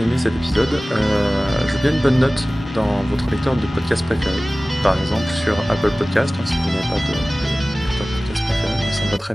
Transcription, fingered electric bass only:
X:1
M:4/4
L:1/8
Q:"Swing" 1/4=131
K:A
V:1 name="Fingered electric bass" clef=bass
E,,2 D,, z C,,2 B,,,2 | G,,,2 A,,, z B,,,2 D,,2 | E,,2 C,,2 D,,2 E,,2 | G,,2 F,,2 E,, z D,,2 |
C,,2 B,,,2 A,,,2 =G,,,2 |]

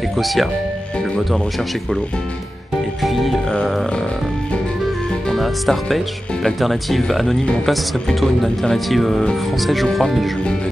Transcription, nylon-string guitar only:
X:1
M:4/4
L:1/8
Q:1/4=202
K:Gm
V:1 name="Nylon-string guitar"
z2 [DGB] z3 [DGB] z | z2 [CFA] z3 [CFA] z | z2 [DGB] z [DGB] [DGB] [DGB] z | z2 [DGB] z3 [DGB] z |
z2 [DGB] z3 [DGc] z | z2 [CFA] z3 [CFA] z | z2 [EGB] z3 [EGB] z | z2 [DGB] z3 [DGB] z |
z2 [DGc] z3 [DGA] z |]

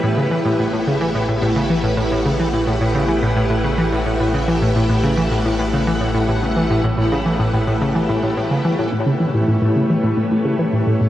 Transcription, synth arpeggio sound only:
X:1
M:4/4
L:1/16
Q:1/4=108
K:Amix
V:1 name="Synth arpeggio sound" clef=bass
A,, C, E, A,, A,, A,, C, E, A,, A,, A,, C, E, A,, A,, A,, | C, E, A,, A,, A,, C, E, A,, A,, A,, C, E, A,, A,, A,, C, | E, A,, A,, A,, C, E, A,, A,, A,, C, E, A,, A,, A,, C, E, | A,, A,, A,, C, E, A,, A,, A,, C, E, A,, A,, A,, C, E, A,, |
A,, C, E, A,, A,, A,, C, E, A,, A,, A,, C, E, A,, A,, A,, |]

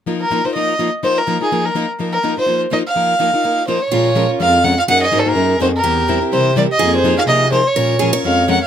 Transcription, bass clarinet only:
X:1
M:4/4
L:1/8
Q:"Swing" 1/4=250
K:Fphr
V:1 name="Bass clarinet" clef=bass
z8 | z8 | z8 | z8 |
B,,4 F,,4 | G,,2 A,,2 G,,2 F,,2 | =E,,4 C,4 | F,,4 C,4 |
B,,4 F,,4 |]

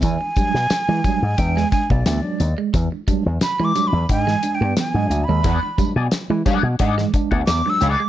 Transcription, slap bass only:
X:1
M:4/4
L:1/16
Q:1/4=89
K:Emix
V:1 name="Slap bass" clef=bass
E,, z2 B,, z E, z G,, E,,2 z B,,, D,, z ^D,, z | E,, z2 E,, z E, z E,, G,,2 z =G,, z ^G,, D,, ^D,, | E,, z2 B,, z E, z B,, G,,2 z D,, E,, z C,, z |]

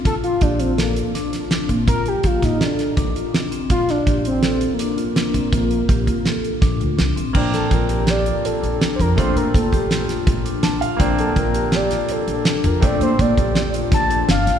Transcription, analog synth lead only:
X:1
M:5/4
L:1/16
Q:1/4=164
K:Bb
V:1 name="Analog synth lead"
A2 F2 D2 C2 B,4 z8 | B2 G2 F2 E2 D4 z8 | F2 D4 C4- C B, B,8- | B,16 z4 |
z2 A2 B4 d4 A4- A3/2 c/2 B2 | c2 B2 A6 z8 z2 | z2 A2 B4 d4 A6 B2 | d2 c2 d6 z2 a4 f4 |]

